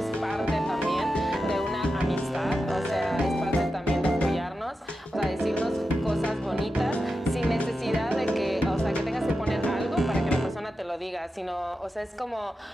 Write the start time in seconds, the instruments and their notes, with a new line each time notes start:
Already playing: baritone saxophone A2, grand piano G3 B3 D4 E4, flute E5
0.14 flute G5, high bongo, high conga, high timbale, maracas
0.30 high bongo, high conga, high timbale, maracas
0.39 grand piano G3 A#3 C#4 E4
0.47 baritone saxophone D3, flute A5, high bongo, low bongo, high conga, high timbale, claves, maracas
0.56 grand piano G3 A#3 C#4 E4
0.65 flute A#5, high conga, maracas
0.81 grand piano F3 A3 C4 E4, flute C6, high bongo, high conga, high timbale, claves, maracas
0.99 flute A5, high bongo, high conga, high timbale, maracas
1.15 grand piano F3 A3 C4 E4, high bongo, high conga, maracas
1.32 baritone saxophone G2, flute B5, high bongo, high conga, high timbale, claves, maracas
1.42 grand piano F3 A3 C4 E4
1.49 high bongo, high conga, maracas
1.66 baritone saxophone B2, high bongo, high conga, high timbale, maracas
1.83 baritone saxophone C3, grand piano D5, high bongo, low bongo, high conga, high timbale, low timbale, maracas
2.00 grand piano F3 G#3 B3 D4, high conga, high timbale, claves, maracas
2.17 high bongo, high conga, maracas
2.29 flute C5
2.34 flute D5, high bongo, high conga, high timbale, maracas
2.43 grand piano E3 G3 B3 D4
2.51 grand piano E3 G3 B3 D4, high bongo, high conga, high timbale, claves, maracas
2.68 baritone saxophone G2, high bongo, high conga, maracas
2.85 flute E5, high bongo, high conga, high timbale, maracas
3.02 high bongo, high conga, high timbale, maracas
3.11 grand piano E3 G3 B3 D4
3.19 baritone saxophone D2, flute G5, high bongo, low bongo, high conga, high timbale, low timbale, claves, maracas
3.28 grand piano E3 G3 B3 D4
3.37 high conga, maracas
3.53 baritone saxophone D2, grand piano A3 C4 D4, flute F5, high bongo, high conga, high timbale, claves, maracas
3.87 baritone saxophone D2, grand piano A3 C4 D4, flute F5, high bongo, high conga, high timbale, claves, maracas
4.04 baritone saxophone D2, grand piano A3 C4 D4, flute F5, high bongo, high conga, high timbale, claves, maracas
4.21 baritone saxophone G2, grand piano G3 B3 D4, flute G5, high bongo, high conga, high timbale, claves, maracas
4.89 high bongo, high conga, high timbale, maracas
5.06 high bongo, high conga, maracas
5.14 grand piano G3 A3 D4 E4
5.23 high bongo, high conga, high timbale, low timbale, claves, maracas
5.39 baritone saxophone F2, grand piano G3 A3 D4 E4, high bongo, high conga, high timbale, maracas
5.56 grand piano G3 A3 C4 E4, high bongo, high conga, high timbale, maracas
5.73 high conga, maracas
5.90 baritone saxophone C2, high bongo, low bongo, high conga, high timbale, low timbale, claves, maracas
6.07 grand piano G3 A3 C4 E4, high bongo, high conga, maracas
6.24 high bongo, high conga, high timbale, claves, maracas
6.41 high bongo, high conga, maracas
6.50 grand piano G3 A3 D4 E4
6.58 high bongo, high conga, high timbale, low timbale, maracas
6.75 baritone saxophone G2, grand piano G3 A3 D4 E4, high bongo, high conga, low conga, high timbale, claves, maracas
6.92 grand piano A3 B3 D4 F4, high bongo, high conga, maracas
7.09 high conga, high timbale, maracas
7.26 baritone saxophone C3, high bongo, low bongo, high conga, low timbale, maracas
7.43 grand piano A3 B3 D4 F4, high bongo, high conga, high timbale, claves, maracas
7.60 high bongo, high timbale, maracas
7.76 high bongo, high conga, maracas
7.85 grand piano G3 A3 D4 E4
7.94 high bongo, high conga, high timbale, low timbale, claves, maracas
8.11 baritone saxophone F2, grand piano G3 A3 D4 E4, high bongo, high conga, high timbale, maracas
8.27 grand piano G3 A3 C4 E4, high bongo, high conga, high timbale, maracas
8.45 high conga, maracas
8.61 baritone saxophone C2, high bongo, low bongo, high conga, high timbale, low timbale, claves, maracas
8.78 grand piano G3 A3 C4 E4, high bongo, high conga, maracas
8.95 high bongo, high conga, high timbale, claves, maracas
9.13 high bongo, high conga, maracas
9.21 grand piano G3 A3 D4 E4
9.29 high bongo, high conga, high timbale, low timbale, maracas
9.46 baritone saxophone G2, grand piano G3 A3 D4 E4, high bongo, high conga, low conga, high timbale, claves, maracas
9.63 grand piano A3 B3 D4 F4, high bongo, high conga, low timbale, maracas
9.80 high bongo, high conga, high timbale, maracas
9.97 baritone saxophone C3, low bongo, high conga, low timbale, maracas
10.14 grand piano A3 B3 D4 F4, low bongo, high conga, low timbale, claves, maracas
10.31 baritone saxophone C3, grand piano G3 A3 D4 E4, low bongo, low conga, low timbale, claves, maracas